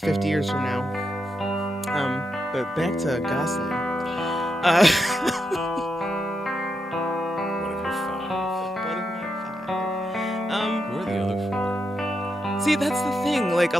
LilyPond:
\new Staff \with { instrumentName = "Clean electric guitar" } { \time 6/8 \key g \major \tempo 4. = 43 g,8 b8 d'8 g8 b8 d'8 | e,8 g8 b8 e8 g8 b8 | e8 g8 c'8 e8 g8 c'8 | fis8 a8 d'8 fis8 a8 d'8 |
g,8 b8 d'8 g8 b8 d'8 | }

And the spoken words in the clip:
50 years from now. Um, but back to Gosling. Uh, One of your five. one of my five. Um, Who are the other four? see, that's the thing. Like a